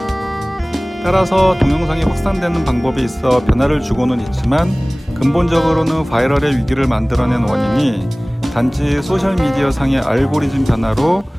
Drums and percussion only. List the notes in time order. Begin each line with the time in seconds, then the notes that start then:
0.09 kick, closed hi-hat
0.41 closed hi-hat
0.73 snare, closed hi-hat
1.06 closed hi-hat
1.38 closed hi-hat
1.70 kick, closed hi-hat
2.02 kick, closed hi-hat
2.35 closed hi-hat
2.53 snare
2.66 kick, closed hi-hat
2.98 closed hi-hat
3.31 snare, closed hi-hat
3.62 closed hi-hat
3.94 high tom
4.26 mid tom
4.44 kick
4.58 kick, crash
4.90 closed hi-hat
5.22 closed hi-hat
5.54 closed hi-hat
5.86 snare, closed hi-hat
6.19 closed hi-hat
6.36 kick, snare
6.52 closed hi-hat
6.68 kick
6.83 closed hi-hat
7.15 kick, closed hi-hat
7.48 closed hi-hat
7.79 closed hi-hat
8.11 closed hi-hat
8.43 snare, closed hi-hat
8.74 closed hi-hat
8.92 kick
9.06 closed hi-hat
9.38 kick, closed hi-hat
9.70 closed hi-hat
10.02 closed hi-hat
10.34 closed hi-hat
10.66 closed hi-hat
10.97 snare, closed hi-hat